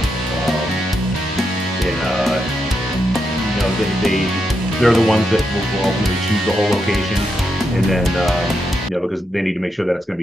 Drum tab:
CC |xxxxxxxx|xxxxxxxx|xxxxxxxx|xxxxxxxx|
RD |--------|--------|--------|--------|
SD |--o---o-|--o---o-|--o---o-|--o---o-|
BD |o---o---|o---o---|o---o---|o--o---o|

CC |x-------|
RD |-xxxxxxx|
SD |--o---o-|
BD |oo--oo-o|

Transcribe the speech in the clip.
um and uh you know they they they're the ones that will, will ultimately choose the whole location. And then um you know because they need to make sure that it's going to